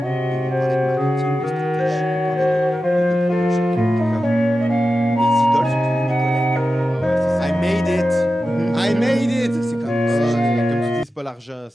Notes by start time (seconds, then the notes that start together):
0.03 C3 F#4 D#5
0.50 F#4 C5
0.97 C#3 G#4
1.43 D#3 F#4 A#4
1.79 C5
1.90 D5
1.94 C#5
2.36 C5
2.71 A#4
2.83 F3 F4 C5
3.29 F4 A4
3.76 A2 F4 A4
4.00 D#4
4.23 A#2 C#4 C#5
4.60 D#5
4.70 C#4 F5
5.16 C#4 A#5
5.62 C3 D#4 G#5
6.09 D#4 F#5
6.56 A#4
7.02 F2 D#4 C5
7.38 C#5
7.49 D#4 D#5
7.86 C#5
7.97 D#4 C5
8.43 A#2 C#4 A#4
9.39 A#4
9.86 A#2 F4 C#5
10.23 D#5
10.34 F4 F5
10.58 C#5
10.80 D#5